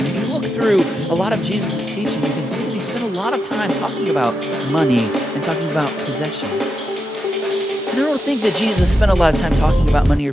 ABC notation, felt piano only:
X:1
M:4/4
L:1/8
Q:"Swing 16ths" 1/4=165
K:Am
V:1 name="Felt piano"
z2 A3 E, A, A, | z3 A, z2 A2 | z3 A, z3 A, | z3 A, z3 A, |
A, z A, z A, z A, z | A, A, A, A, A, A, A, A, | z3 A, z2 A2 |]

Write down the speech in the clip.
And if you look through a lot of Jesus' teaching, you can see that he spent a lot of time talking about money and talking about possessions. And I don't think that Jesus spent a lot of time talking about money or